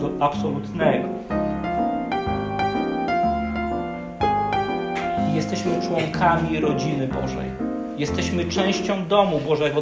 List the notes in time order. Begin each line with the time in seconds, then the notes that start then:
Already playing: F#3 C#4 D#4
0.34 G#2
0.81 F#3 G#3 A#3 C4 F4
1.30 C#2 F3 D#4 D#5
1.64 F4 F5
1.77 F3 A#3 B3 C#4 D#4
2.12 G4 G5
2.26 G#1
2.59 G4 G5
2.74 F3 A#3 B3 C#4 D#4
3.08 F4 F5
3.23 D2
3.56 F4 F5
3.71 F3 B3 D4
4.20 G#1 G#4 G#5
4.53 G4 G5
4.68 F3 B3 D4
5.02 F4 F5
5.17 G#2 C4
5.66 F#3 G#3 A#3 C4 F4
6.14 D#2 D#3
6.62 F#3 G#3 A#3 C4 F4
7.11 C2
7.59 A#3 C4 D#4
8.07 F2 A3
8.56 F#3 A3 D#4 F4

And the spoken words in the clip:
absolutnego. I jesteśmy członkami rodziny Bożej. Jesteśmy częścią domu Bożego.